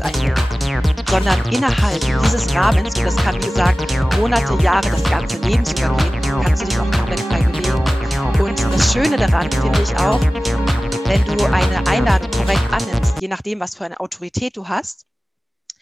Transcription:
0.04 acid bass D#3, snare
0.14 sub bass A#1, acid bass C3, cross-stick, closed hi-hat, open hi-hat
0.27 kick
0.37 acid bass A#2, kick, snare, clap, closed hi-hat
0.50 sub bass A#1, acid bass A#2, cross-stick
0.61 acid bass C#3, closed hi-hat, open hi-hat
0.74 sub bass A#1, acid bass A#2
0.84 acid bass D#3, kick, cross-stick, closed hi-hat
0.97 acid bass A#3
1.07 sub bass A#1, acid bass A#2, clap, open hi-hat
1.21 cross-stick, snare
1.31 acid bass A#2, kick, snare, clap, closed hi-hat
1.44 acid bass A#2, sub bass A#2
1.55 acid bass A#2, cross-stick, open hi-hat
1.68 sub bass G#1, acid bass A#2
1.78 acid bass A#2, string section G#3 C#4 A#4, kick, closed hi-hat, crash
1.91 acid bass D#3, closed hi-hat
2.01 sub bass A#1, acid bass C3, cross-stick, closed hi-hat, open hi-hat
2.25 acid bass A#2, kick, snare, clap, closed hi-hat
2.38 sub bass A#1, acid bass A#2, cross-stick
2.48 acid bass C#3, closed hi-hat, open hi-hat
2.61 sub bass A#1, acid bass A#2, snare
2.71 acid bass D#3, kick, cross-stick, closed hi-hat
2.85 acid bass A#3
2.95 sub bass A#1, acid bass A#2, closed hi-hat, open hi-hat
3.08 cross-stick
3.18 acid bass A#2, kick, snare, clap, closed hi-hat
3.32 sub bass F1, acid bass A#2
3.42 acid bass A#2, cross-stick, closed hi-hat, open hi-hat
3.55 sub bass A#1, acid bass A#2
3.65 acid bass A#2, kick, snare, closed hi-hat
3.79 acid bass D#3, cross-stick
3.89 sub bass A#1, acid bass C3, closed hi-hat, open hi-hat
4.02 kick
4.12 acid bass A#2, kick, cross-stick, snare, clap, closed hi-hat
4.26 sub bass A#1, acid bass A#2
4.36 acid bass C#3, closed hi-hat, open hi-hat
4.49 sub bass A#1, acid bass A#2, cross-stick
4.59 acid bass D#3, kick, closed hi-hat
4.72 acid bass A#3
4.83 sub bass A#1, acid bass A#2, cross-stick, open hi-hat
4.96 snare
5.06 acid bass A#2, kick, snare, clap, closed hi-hat
5.19 sub bass F1, acid bass A#2, cross-stick
5.30 acid bass A#2, closed hi-hat, open hi-hat
5.43 sub bass A#1, acid bass A#2
5.53 acid bass A#2, string section G4, kick, cross-stick, closed hi-hat
5.66 acid bass D#3, closed hi-hat
5.76 sub bass A#1, acid bass C3, closed hi-hat, open hi-hat
5.90 cross-stick
5.99 acid bass A#2, kick, snare, clap, closed hi-hat
6.13 sub bass A#1, acid bass A#2
6.23 acid bass C#3, cross-stick, closed hi-hat, open hi-hat
6.36 sub bass A#1, acid bass A#2
6.46 acid bass D#3, kick, closed hi-hat
6.60 acid bass A#3, cross-stick
6.70 sub bass A#1, acid bass A#2, closed hi-hat, open hi-hat
6.93 acid bass A#2, kick, cross-stick, snare, clap, closed hi-hat
7.07 sub bass F1, acid bass A#2
7.17 acid bass A#2, snare, closed hi-hat, open hi-hat
7.30 sub bass A#1, acid bass A#2, cross-stick
7.41 acid bass A#2, kick, closed hi-hat
7.53 acid bass D#3, snare
7.64 sub bass A#1, acid bass C3, cross-stick, closed hi-hat, open hi-hat
7.77 kick
7.87 acid bass A#2, kick, snare, clap, closed hi-hat
8.01 sub bass A#1, acid bass A#2, cross-stick
8.11 acid bass C#3, closed hi-hat, open hi-hat
8.24 sub bass A#1, acid bass A#2
8.34 acid bass D#3, kick, cross-stick, closed hi-hat
8.47 acid bass A#3
8.58 sub bass A#1, acid bass A#2, open hi-hat
8.71 cross-stick, snare
8.81 acid bass A#2, kick, snare, clap, closed hi-hat
8.94 sub bass F1, acid bass A#2
9.04 acid bass A#2, cross-stick, closed hi-hat, open hi-hat
9.18 sub bass A#1, acid bass A#2
9.28 acid bass A#2, string section A#4, kick, closed hi-hat
9.41 acid bass D#3, closed hi-hat
9.51 sub bass A#1, acid bass C3, cross-stick, closed hi-hat, open hi-hat
9.74 acid bass A#2, kick, snare, clap, closed hi-hat
9.88 sub bass A#1, acid bass A#2, cross-stick
9.98 acid bass C#3, closed hi-hat, open hi-hat
10.11 sub bass A#1, acid bass A#2, snare
10.21 acid bass D#3, kick, cross-stick, closed hi-hat
10.35 acid bass A#3
10.45 sub bass A#1, acid bass A#2, closed hi-hat, open hi-hat
10.58 cross-stick
10.68 acid bass A#2, kick, snare, clap, closed hi-hat
10.82 sub bass F1, acid bass A#2
10.92 acid bass A#2, cross-stick, closed hi-hat, open hi-hat
11.05 sub bass A#1, acid bass A#2
11.15 acid bass A#2, kick, snare, closed hi-hat
11.29 acid bass D#3, cross-stick
11.39 sub bass A#1, acid bass C3, closed hi-hat, open hi-hat
11.52 kick
11.62 acid bass A#2, kick, cross-stick, snare, clap, closed hi-hat
11.75 sub bass A#1, acid bass A#2
11.86 acid bass C#3, closed hi-hat, open hi-hat
11.99 sub bass A#1, acid bass A#2, cross-stick
12.09 acid bass D#3, kick, closed hi-hat
12.22 acid bass A#3
12.32 sub bass A#1, acid bass A#2, cross-stick, open hi-hat
12.46 snare
12.56 acid bass A#2, kick, snare, clap, closed hi-hat
12.69 sub bass F1, acid bass A#2, cross-stick
12.80 acid bass A#2, closed hi-hat, open hi-hat
12.93 sub bass A#1, acid bass A#2
13.03 acid bass A#2, string section G#4, kick, cross-stick, closed hi-hat
13.16 acid bass D#3, closed hi-hat

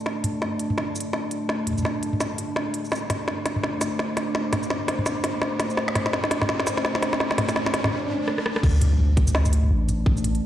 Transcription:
Already playing: ambient pad A3 D4 D5 A5, riser
0.06 snare
0.24 closed hi-hat, mid tom
0.42 snare
0.59 closed hi-hat
0.70 mid tom
0.78 snare
0.95 shaker
1.00 closed hi-hat
1.13 snare
1.31 closed hi-hat
1.49 snare
1.67 closed hi-hat, mid tom
1.71 mid tom
1.73 mid tom
1.78 mid tom, shaker
1.83 snare, mid tom
2.03 closed hi-hat
2.13 mid tom
2.20 snare, shaker
2.38 closed hi-hat
2.56 snare
2.74 closed hi-hat
2.85 shaker
2.89 ambient pad C5 D6, snare, shaker
2.92 shaker
2.95 shaker
2.98 shaker
3.10 snare, closed hi-hat, mid tom
3.28 snare
3.46 snare, closed hi-hat
3.56 mid tom
3.64 snare
3.81 snare, closed hi-hat, shaker
3.99 snare
4.17 snare, closed hi-hat
4.35 snare
4.53 snare, closed hi-hat, mid tom
4.63 shaker
4.70 snare
4.88 snare, closed hi-hat
4.99 mid tom
5.06 snare, shaker
5.24 snare, closed hi-hat
5.42 snare
5.60 snare, closed hi-hat
5.70 shaker
5.77 snare
5.88 snare
5.95 snare, closed hi-hat, mid tom
6.06 snare
6.13 snare
6.24 snare
6.31 snare, closed hi-hat
6.42 snare, mid tom
6.49 snare
6.60 snare
6.67 snare, closed hi-hat, shaker
6.77 snare
6.85 snare
6.95 snare
7.03 snare, closed hi-hat
7.13 snare
7.20 snare
7.31 snare
7.38 snare, closed hi-hat, mid tom
7.49 snare, closed hi-hat, shaker
7.56 snare
7.66 snare
7.74 snare, closed hi-hat
7.84 snare, mid tom
7.86 mid tom
7.88 mid tom, swell
8.28 cross-stick
8.38 cross-stick
8.46 cross-stick
8.56 cross-stick
8.63 808-style bass D2, ambient pad A3 D4 D5 A5, kick, mid tom, crash, impact
8.81 closed hi-hat, mid tom
8.99 mid tom
9.17 kick, closed hi-hat
9.27 mid tom, shaker
9.35 snare
9.45 mid tom, shaker
9.53 closed hi-hat
9.63 mid tom
9.71 808-style bass A1
9.89 closed hi-hat, mid tom, shaker
10.06 kick, mid tom
10.17 shaker
10.24 closed hi-hat, mid tom
10.35 closed hi-hat

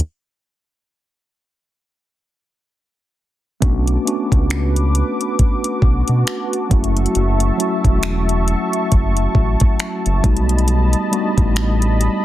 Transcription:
3.60 analog synth bass B1, tine electric piano A3 B3 C#4 D4 F#4, analog synth pad F#4 B4 A5 D6, kick, closed hi-hat
3.88 closed hi-hat
4.05 tine electric piano A3 B3 C#4 D4 F#4, closed hi-hat
4.32 analog synth bass C#2, kick, closed hi-hat
4.50 finger snap, closed hi-hat
4.76 closed hi-hat
4.95 closed hi-hat
5.21 closed hi-hat
5.39 kick, closed hi-hat
5.64 closed hi-hat
5.82 analog synth bass B1, kick
6.08 analog synth bass B2, closed hi-hat
6.27 finger snap, closed hi-hat
6.53 closed hi-hat
6.69 analog synth bass F#1, tine electric piano F#3 A3 C#4 E4 F#4, analog synth pad E5 C#6, kick, closed hi-hat
6.84 closed hi-hat
6.97 closed hi-hat
7.06 closed hi-hat
7.15 analog synth bass F#1, closed hi-hat
7.40 closed hi-hat
7.57 tine electric piano F#3 A3 C#4 E4 F#4, closed hi-hat
7.84 analog synth bass E1, kick, closed hi-hat
8.03 finger snap, closed hi-hat
8.29 closed hi-hat
8.48 closed hi-hat
8.73 closed hi-hat
8.92 analog synth bass F#1, kick, closed hi-hat
9.17 closed hi-hat
9.35 analog synth bass A1, kick
9.60 kick, closed hi-hat
9.80 finger snap, closed hi-hat
10.06 analog synth bass F#1, closed hi-hat
10.22 analog synth bass B1, tine electric piano G3 A3 B3 D#4 F#4, analog synth pad G3 D#5 B5, kick, closed hi-hat
10.37 closed hi-hat
10.49 closed hi-hat
10.58 closed hi-hat
10.68 closed hi-hat
10.93 closed hi-hat
11.11 tine electric piano G3 A3 B3 D4 F#4, closed hi-hat
11.20 tine electric piano D#4
11.38 analog synth bass A1, kick, closed hi-hat
11.56 finger snap, closed hi-hat
11.82 closed hi-hat
12.01 closed hi-hat

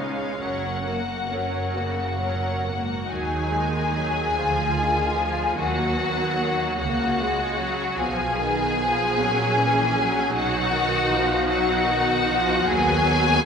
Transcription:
Already playing: double bass section C#2, cello section C#3, viola section G#3 C#4, violin section D#4 C#5 F5
0.39 double bass section F#1, cello section F#2, viola section F#3 C#4, violin section A#4 C#5 F#5
0.84 viola section A#3, violin section F#4 A#4
1.31 viola section F#3 C#4, violin section A#4 C#5
1.73 double bass section F#1, cello section C#3, viola section A#3, violin section F#4 A#4 F#5
2.20 cello section A#2, viola section F#3 C#4, violin section A#4 C#5
2.66 cello section G#2, viola section A#3, violin section F#4 A#4
3.08 double bass section D#2, cello section D#3, viola section F#3 D#4, violin section G#4 G#5
3.53 viola section G#3
3.94 viola section F#3
4.36 double bass section D2, cello section D3, viola section F3 F4
4.75 viola section D#3
5.16 viola section F3
5.56 double bass section D#2, cello section D#3, viola section F#3 A#3, violin section F#4 F#5
5.96 viola section B3
6.39 viola section A#3
6.78 double bass section C#2, cello section C#3, viola section A#3, violin section F#4 F#5
7.20 viola section G#3
7.59 viola section F#3
7.99 double bass section B1, cello section B2, viola section F3 B3, violin section G#4 G#5
8.40 viola section D#3
8.80 viola section F3
9.18 double bass section A#1, cello section A#2, viola section F#3 C#4
9.58 viola section E3
9.96 viola section F#3
10.33 double bass section B1, cello section B2, viola section F#3 D#4, violin section F#4 F#5
10.73 viola section D#3
11.10 viola section F3
11.48 viola section F#3, violin section F#4 F#5
11.87 viola section D#3
12.26 viola section F3
12.65 double bass section D#2, cello section D#2, viola section F#3 B3, violin section G#4 G#5
13.03 viola section B3
13.39 viola section C#4

